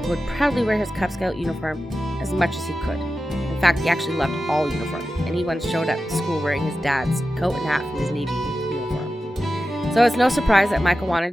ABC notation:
X:1
M:4/4
L:1/8
Q:"Swing" 1/4=129
K:Gmix
V:1 name="Steel-string acoustic guitar"
c8 | G6 A2 | G4 A B2 z | A2 G6 |
^F8 | G4 _A4 |]
V:2 name="Violin"
E6 z2 | E D E2 D C2 D | E F6 z | A G B2 A G2 z |
B A c B2 A2 z | E D2 E2 B,2 ^C |]
V:3 name="Steel-string acoustic guitar"
[C,G,_B,EG] z [C,G,B,EG] z [C,G,B,EG] z [C,G,B,EG] [B,EG] | [C,G,_B,EG] z [C,G,B,EG] z [C,G,B,EG] z [C,G,B,EG] [B,EG] | [D,F,B,DG] z [D,F,B,DG] z [D,F,B,DG] z [D,F,B,DG] [B,DG] | [E,G,CEA] z [E,G,CEA] z [E,G,CEA] z [E,G,CEA] [CEA] |
[D,A,C^FA] z [D,A,CFA] z [D,A,CFA] z [D,A,CFA] [CFA] | [D,F,B,DG] z [D,F,B,DG] z [D,F,B,DG] z [D,F,B,DG] [B,DG] |]
V:4 name="Upright bass" clef=bass
E,,,2 G,,,2 A,,,2 _B,,,2 | C,,2 E,,2 D,,2 C,,2 | G,,2 F,,2 D,,2 F,, z | A,,2 G,,2 E,,2 C,,2 |
D,,2 B,,,2 A,,,2 A,,2 | G,,2 F,,2 E,,2 D,,2 |]